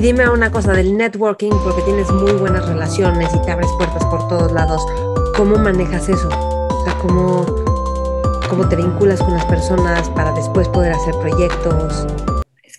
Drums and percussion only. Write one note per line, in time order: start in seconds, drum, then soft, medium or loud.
0.07 closed hi-hat medium
0.16 closed hi-hat medium
0.26 kick loud
0.26 closed hi-hat medium
0.36 closed hi-hat medium
0.45 closed hi-hat medium
0.55 closed hi-hat medium
0.65 kick medium
0.65 closed hi-hat medium
0.74 kick loud
0.74 snare medium
1.51 kick loud
1.51 closed hi-hat medium
1.61 closed hi-hat medium
1.70 closed hi-hat medium
1.80 closed hi-hat medium
1.90 closed hi-hat medium
2.09 kick medium
2.09 closed hi-hat medium
2.18 closed hi-hat medium
2.28 clap loud
2.28 closed hi-hat medium
2.38 closed hi-hat medium
2.47 kick loud
2.47 closed hi-hat medium
2.57 closed hi-hat medium
2.66 closed hi-hat medium
2.86 closed hi-hat medium
2.95 closed hi-hat medium
3.05 kick loud
3.05 closed hi-hat medium
3.15 closed hi-hat medium
3.24 clap loud
3.24 closed hi-hat medium
3.34 kick loud
3.34 closed hi-hat medium
3.43 closed hi-hat medium
3.63 kick medium
3.63 open hi-hat medium
3.72 closed hi-hat medium
3.82 clap loud
3.82 closed hi-hat medium
3.91 closed hi-hat medium
4.01 kick loud
4.01 closed hi-hat medium
4.11 closed hi-hat medium
4.20 closed hi-hat medium
4.40 kick loud
4.40 closed hi-hat medium
4.49 closed hi-hat medium
4.59 kick loud
4.59 closed hi-hat medium
4.68 closed hi-hat medium
4.78 closed hi-hat medium
4.88 closed hi-hat medium
4.97 closed hi-hat medium
5.16 kick medium
5.16 closed hi-hat medium
5.26 closed hi-hat medium
5.36 clap loud
5.36 closed hi-hat medium
5.45 closed hi-hat medium
5.55 kick loud
5.55 closed hi-hat medium
5.65 closed hi-hat medium
5.74 closed hi-hat medium
5.93 closed hi-hat medium
6.03 closed hi-hat medium
6.13 kick loud
6.13 closed hi-hat medium
6.22 closed hi-hat medium
6.32 clap loud
6.32 closed hi-hat medium
6.42 closed hi-hat medium
6.51 closed hi-hat medium
6.70 kick medium
6.70 open hi-hat medium
6.80 closed hi-hat medium
6.89 clap loud
6.89 closed hi-hat medium
6.99 closed hi-hat medium
7.09 kick loud
7.09 closed hi-hat medium
7.18 closed hi-hat medium
7.28 closed hi-hat medium
7.33 closed hi-hat medium
7.38 closed hi-hat medium
7.42 closed hi-hat medium
7.47 kick loud
7.47 closed hi-hat medium
7.57 closed hi-hat soft
7.66 kick loud
7.66 closed hi-hat medium
7.76 closed hi-hat medium
7.86 closed hi-hat medium
7.95 closed hi-hat medium
8.05 closed hi-hat medium
8.24 kick medium
8.24 closed hi-hat medium
8.34 closed hi-hat medium
8.43 clap loud
8.43 closed hi-hat medium
8.53 closed hi-hat medium
8.63 kick loud
8.63 closed hi-hat medium
8.72 closed hi-hat medium
8.82 closed hi-hat medium
9.01 closed hi-hat medium
9.11 closed hi-hat medium
9.20 kick loud
9.20 closed hi-hat medium
9.30 closed hi-hat medium
9.40 clap medium
9.40 closed hi-hat medium
9.49 kick loud
9.49 closed hi-hat medium
9.59 closed hi-hat medium
9.78 kick medium
9.78 open hi-hat medium
9.88 closed hi-hat medium
9.97 clap loud
9.97 closed hi-hat medium
10.07 closed hi-hat medium
10.17 kick medium
10.17 closed hi-hat medium
10.26 closed hi-hat medium
10.36 closed hi-hat medium
10.55 kick loud
10.55 closed hi-hat medium
10.65 closed hi-hat medium
10.74 kick loud
10.74 closed hi-hat medium
10.84 closed hi-hat medium
10.93 closed hi-hat medium
11.03 closed hi-hat medium
11.13 closed hi-hat medium
11.32 kick medium
11.32 closed hi-hat medium
11.41 closed hi-hat medium
11.51 clap loud
11.51 closed hi-hat medium
11.61 closed hi-hat medium
11.70 kick loud
11.70 closed hi-hat medium
11.80 closed hi-hat medium
11.90 closed hi-hat medium
12.09 closed hi-hat medium
12.18 closed hi-hat medium
12.28 kick loud
12.28 closed hi-hat medium
12.38 closed hi-hat medium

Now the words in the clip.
dime una cosa del networking, porque tienes muy buenas relaciones y te abres puertas por todos lados. ¿Cómo manejas eso? O sea, ¿cómo, cómo te vinculas con las personas para después poder hacer proyectos? Es